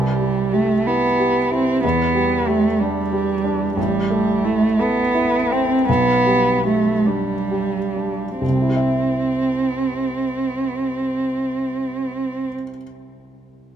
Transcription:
Already playing: upright piano C2, cello G3
0.20 upright piano G3
0.53 cello A3, upright piano G4
0.87 cello B3, upright piano E4
1.20 upright piano G4
1.51 cello C4, upright piano E4
1.84 upright piano E2, cello B3
2.14 upright piano G3
2.47 cello A3, upright piano G4
2.80 cello G3, upright piano D4
3.13 upright piano G4
3.44 upright piano D4
3.77 upright piano A1, cello G3
4.10 upright piano A3
4.44 cello A3, upright piano E4
4.79 cello B3, upright piano A4
5.15 upright piano E4
5.51 upright piano C4, cello C4
5.89 upright piano B1, cello B3
6.26 upright piano G3
6.65 cello A3, upright piano G4
7.06 cello G3, upright piano D4
7.51 upright piano G4
7.96 upright piano D4
8.41 upright piano C2, cello C4
8.48 upright piano C3
8.55 upright piano G3
8.62 upright piano E4
8.69 upright piano G4
8.76 upright piano E5

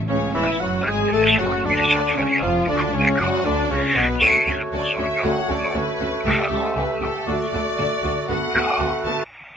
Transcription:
0.07 cello section C#2, double bass section C#2, french horn section C#3, bassoon C#3, clarinet C#4, violin section C#4 C#5, viola section C#4, oboe C#5
0.34 double bass section E1, cello section E2, bassoon E3, french horn section E3, violin section E4 E5, viola section E4, clarinet E4, oboe E5
0.60 double bass section F#1, cello section F#2, french horn section F#3, bassoon F#3, clarinet F#4, violin section F#4 F#5, viola section F#4, oboe F#5
0.86 double bass section G#1, cello section G#2, bassoon G#3, french horn section G#3, viola section G#4, violin section G#4 G#5, clarinet G#4, oboe G#5
1.12 double bass section A1, cello section A2, french horn section A3, bassoon A3, violin section A4 A5, clarinet A4, viola section A4, oboe A5
1.39 double bass section F#1, cello section F#2, bassoon F#3, french horn section F#3, violin section F#4 F#5, viola section F#4, clarinet F#4, oboe F#5
1.65 cello section D2, double bass section D2, bassoon D3, french horn section D3, violin section D4 D5, clarinet D4, viola section D4, oboe D5
2.16 cello section C#2, double bass section C#2, french horn section C#3, bassoon C#3, clarinet C#4, viola section C#4, violin section C#4 C#5, oboe C#5
2.42 double bass section F1, cello section F2, bassoon F3, french horn section F3, clarinet F4, viola section F4, violin section F4 F5, oboe F5
2.68 double bass section D2, cello section D2, bassoon D3, french horn section D3, clarinet D4, viola section D4, violin section D4 D5, oboe D5
2.93 double bass section C#2, cello section C#2, french horn section C#3, bassoon C#3, clarinet C#4, violin section C#4 C#5, viola section C#4, oboe C#5
3.19 double bass section F#1, cello section F#2, french horn section F#3, bassoon F#3, clarinet F#4, violin section F#4 F#5, viola section F#4, oboe F#5
3.45 double bass section D2, cello section D2, french horn section D3, bassoon D3, clarinet D4, viola section D4, violin section D4 D5, oboe D5
3.70 double bass section C#2, cello section C#2, bassoon C#3, french horn section C#3, clarinet C#4, viola section C#4, violin section C#4 C#5, oboe C#5
3.95 double bass section B1, cello section B2, french horn section B2, bassoon B2, clarinet B3, viola section B3, violin section B3 B4, oboe B4
4.20 double bass section D2, cello section D2, french horn section A3 F#4, bassoon A3, viola section C#4 F#4, clarinet F#4, violin section A4, oboe C#5
4.47 cello section D2, double bass section D2, viola section C#4 F#4, violin section A4 C#5
4.73 double bass section D2, cello section D2, viola section C#4 F#4, violin section A4 D5
4.98 cello section D2, double bass section D2, viola section C#4 F#4, violin section A4 E5
5.23 double bass section D2, cello section D2, french horn section A3 F#4, viola section C#4 F#4, violin section A4 F#5
5.49 double bass section D2, cello section D2, viola section C#4 F#4, violin section A4 D5
5.75 double bass section D2, cello section D2, viola section C#4 F#4, violin section A4 B4
6.00 cello section D2, double bass section D2, viola section C#4 F#4, violin section A4
6.25 cello section C#2, double bass section C#2, viola section A3 G4, french horn section A3 G4, clarinet G4, violin section A4, oboe E5
6.50 cello section C#2, double bass section C#2, viola section A3 G4, violin section A4
6.75 double bass section C#2, cello section C#2, viola section A3 G4, violin section A4 B4
7.01 cello section C#2, double bass section C#2, viola section A3 G4, violin section A4
7.27 double bass section D2, cello section D2, viola section A3 F#4, french horn section A3 F#4, clarinet F#4, violin section A4 D5, oboe D5
7.53 cello section D2, double bass section D2, viola section A3 F#4, violin section A4
7.78 cello section D2, double bass section D2, viola section A3 F#4, violin section A4
8.04 cello section D2, double bass section D2, viola section A3 F#4, violin section A4
8.29 double bass section D2, cello section D2, bassoon A3, viola section B3 F#4, french horn section B3 A4, violin section A4 F#5, oboe B4
8.54 double bass section D2, cello section D2, viola section B3 F#4, violin section A4
8.80 double bass section D2, cello section D2, viola section B3 F#4, violin section A4
9.05 double bass section D2, cello section D2, viola section B3 F#4, violin section A4 A5

